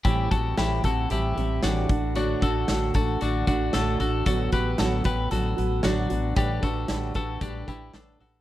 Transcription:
<<
  \new Staff \with { instrumentName = "Clean electric guitar" } { \time 4/4 \key a \dorian \tempo 4 = 114 <e' g'>8 <fis' a'>8 <e' g'>8 <fis' a'>8 <e' g'>4 <d' fis'>4 | <d' fis'>8 <fis' a'>4 <fis' a'>8 <d' fis'>8 <d' fis'>8 <fis' a'>8 <fis' a'>8 | <fis' a'>8 <g' b'>8 <fis' a'>8 <g' b'>8 <fis' a'>4 <d' fis'>4 | <d' g'>8 <fis' a'>4 <fis' a'>8 <d' g'>8 <e' g'>8 <d' a'>8 <fis' a'>8 | }
  \new Staff \with { instrumentName = "Steel-string acoustic guitar" } { \time 4/4 \key a \dorian <a, e g c' g'>8 <g c' g'>8 <a, e g c' g'>8 <g c' g'>8 <e g c' g'>8 <g c' g'>8 <a, e g c' g'>8 <a d' fis'>8 | <a, d a d' fis'>8 <a d' fis'>8 <a, d a d' fis'>8 <a d' fis'>8 <d a d' fis'>8 <a d' fis'>8 <a, d a d' fis'>8 <a d' fis'>8 | <a, d fis b fis'>8 <fis b fis'>8 <a, d fis b fis'>8 <fis b fis'>8 <d fis b fis'>8 <fis b fis'>8 <a, d fis b fis'>8 <fis b fis'>8 | <a, d g d' g' b'>8 <g d' g' b'>8 <a, d g d' g' b'>8 <g d' g' b'>8 <g d' g' b'>8 <g d' g' b'>8 <a, d g d' g' b'>8 <g d' g'>8 | }
  \new Staff \with { instrumentName = "Fretless electric bass" } { \clef bass \time 4/4 \key a \dorian a,,8 a,,8 a,,8 a,,8 a,,8 a,,8 a,,8 a,,8~ | a,,8 a,,8 a,,8 a,,8 a,,8 a,,8 a,,8 a,,8 | a,,8 a,,8 a,,8 a,,8 a,,8 a,,8 a,,8 a,,8 | a,,8 a,,8 a,,8 a,,8 a,,8 a,,8 r8 a,,8 | }
  \new DrumStaff \with { instrumentName = "Drums" } \drummode { \time 4/4 <hh bd>8 <hh bd>8 <hh sn>8 <hh bd>8 hh8 hh8 <hh sn>8 <hh bd>8 | hh8 <hh bd>8 <hh sn>8 <hh bd>8 hh8 <hh bd>8 <hh sn>8 hh8 | <hh bd>8 <hh bd>8 <hh sn>8 <hh bd>8 hh8 hh8 <hh sn>8 hh8 | <hh bd>8 <hh bd>8 <hh sn>8 <hh bd>8 <hh bd>8 <hh bd>8 <hh sn>8 hho8 | }
>>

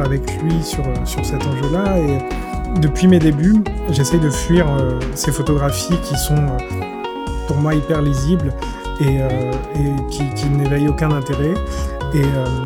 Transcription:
<<
  \new Staff \with { instrumentName = "Clean electric guitar" } { \time 4/4 \key fis \major \tempo 4 = 133 b'8 gis'4 fis'4 gis'8 ais'8 b'8 | gis'8 fis'8 fis'2 r4 | gis'8. b'8. b'8 ais'4 r8 b'8 | cis''8 dis''8 cis''8 fis''4 fis'8 gis'8 ais'8~ |
ais'4 cis''8 cis''4. ais'8 ais'8 | gis'8 gis'2 fis'4 gis'8~ | gis'8 b'8 cis''8 cis''4 b'8 ais'8 ais'8 | }
  \new Staff \with { instrumentName = "Analog polysynth" } { \time 4/4 \key fis \major <b dis' fis'>1~ | <b dis' fis'>2.~ <b dis' fis'>8 r8 | <b e' gis'>1 | <cis' fis' ais'>1 |
<cis' fis' ais'>1 | <b dis' gis'>1 | <cis' eis' gis'>1 | }
  \new Staff \with { instrumentName = "String machine" } { \time 4/4 \key fis \major <b dis' fis'>1~ | <b dis' fis'>1 | <b gis'>1 | <ais cis'>1 |
r1 | r1 | r1 | }
  \new Staff \with { instrumentName = "Synth pluck" } { \time 4/4 \key fis \major fis16 r16 fis''16 b16 fis16 b16 fis16 fis16 fis16 dis'16 fis''16 b16 fis16 b16 fis'16 dis'16 | fis16 r16 fis''16 b16 fis16 b16 fis16 fis16 fis16 dis'16 fis''16 b16 fis16 b16 fis'16 dis'16 | gis16 r16 gis'16 b16 gis16 b16 gis16 gis16 gis16 e'16 gis'16 b16 gis16 b16 fis'16 e'16 | fis16 r16 fis''16 ais16 fis16 ais16 fis16 fis16 fis16 cis'16 fis''16 ais16 fis16 ais16 fis'16 cis'16 |
r1 | r1 | r1 | }
  \new Staff \with { instrumentName = "Sub bass" } { \clef bass \time 4/4 \key fis \major fis,,16 r16 fis,16 r16 fis,,16 r16 fis,,16 fis,,16 fis,,16 r16 fis,16 r16 fis,16 r16 fis,,16 r16 | fis,,16 r16 fis,16 r16 fis,,16 r16 fis,,16 fis,,16 r16 fis,,16 r16 fis,16 fis,,16 r16 fis,,16 r16 | fis,,16 r16 fis,16 r16 fis,,16 r16 fis,,16 fis,,16 fis,,16 r16 fis,16 r16 fis,,16 r16 fis,,16 r16 | fis,,16 r16 fis,16 r16 fis,,16 r16 fis,,16 fis,,16 r16 fis,,16 r16 fis,16 r4 |
fis,,16 r16 fis,16 r16 fis,,16 r16 fis,,16 fis,,16 fis,,16 r16 fis,16 r16 fis,,16 r16 fis,,16 r16 | gis,,16 r16 gis,16 r16 gis,,16 r16 gis,,16 gis,,16 r16 gis,,16 r16 gis,16 gis,,16 r16 gis,,16 r16 | cis,16 r16 cis16 r16 cis,16 r16 cis,16 cis,16 cis,16 r16 cis16 r16 cis,16 r16 cis,16 r16 | }
  \new DrumStaff \with { instrumentName = "Drums" } \drummode { \time 4/4 <hh bd>16 hh16 hh16 hh16 <hh sn>16 hh16 <hh bd>16 hh16 <hh bd>16 hh16 <hh bd>16 hh16 <hc hh sn>16 hh16 hho16 hh16 | <hh bd>16 hh16 hh16 hh16 <hh sn>16 hh16 <hh bd>16 hh16 <hh bd>16 hh16 hh16 hh16 <hc hh sn>16 hh16 hho16 hh16 | <hh bd>16 hh16 hh16 hh16 <hh sn>16 hh16 <hh bd>16 hh16 <hh bd>16 hh16 <hh bd>16 hh16 <hc hh sn>16 hh16 hho16 hh16 | <hh bd>16 hh16 hh16 hh16 <hh sn>16 hh16 <hh bd>16 hh16 <hh bd>16 hh16 hh16 hh16 r4 |
<cymc hh bd>16 hh16 hh16 hh16 <hh sn>16 hh16 <hh bd>16 hh16 <hh bd>16 hh16 <hh bd>16 hh16 <hh sn>16 hh16 hh16 hh16 | <hh bd>16 hh16 hh16 hh16 <hh sn>16 hh16 <hh bd>16 hh16 <hh bd>16 hh16 hh16 hh16 <hh sn>16 hh16 hh16 hh16 | <hh bd>16 hh16 hh16 hh16 <hh sn>16 hh16 <hh bd>16 hh16 <hh bd>16 hh16 <hh bd>16 hh16 <hh sn>16 hh16 hho16 hh16 | }
>>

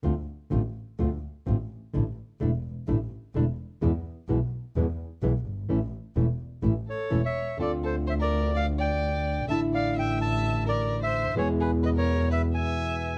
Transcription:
<<
  \new Staff \with { instrumentName = "Bandoneon" } { \time 4/4 \key d \minor \tempo 4 = 128 r1 | r1 | r1 | r2 r8 cis''8. e''8. |
d''8 c''8 e''16 d''8. f''8 g''4. | a''8 f''8 g''8 a''4 d''8. e''8. | cis''8 b'8 ees''16 cis''8. e''8 gis''4. | }
  \new Staff \with { instrumentName = "Violin" } { \time 4/4 \key d \minor r1 | r1 | r1 | r2 r8 a'8. cis''8. |
a'8 a'8 c''16 bes'8. d''8 d''4. | e''8 d''8 e''8 e''4 bes'8. c''8. | gis'8 gis'8 b'16 bes'8. b'8 e''4. | }
  \new Staff \with { instrumentName = "Nylon-string guitar" } { \time 4/4 \key d \minor <d a c' f'>8 r8 <d a c' f'>8 r8 <d a c' f'>8 r8 <d a c' f'>8 r8 | <d a d' e'>8 r8 <d a d' e'>8 r8 <d a d' e'>8 r8 <d a d' e'>8 r8 | <b, e gis b e'>8 r8 <b, e gis b e'>8 r8 <b, e gis b e'>8 r8 <b, e gis b e'>8 r8 | <e a cis' e'>8 r8 <e a cis' e'>8 r8 <e a cis' e'>8 r8 <e a cis' e'>8 r8 |
<d c' f'>1 | <d d' e'>1 | <b, e gis b e'>1 | }
  \new Staff \with { instrumentName = "Double bass" } { \clef bass \time 4/4 \key d \minor d,8 r8 a,,8 r8 d,8 r8 a,,8 r8 | a,,8 r8 e,,8 r8 a,,8 r8 e,,8 r8 | e,8 r8 b,,8 r8 e,8 r8 b,,8 g,,8 | a,,8 r8 e,,8 r8 a,,8 r8 e,,8 r8 |
d,1 | a,,1 | e,1 | }
>>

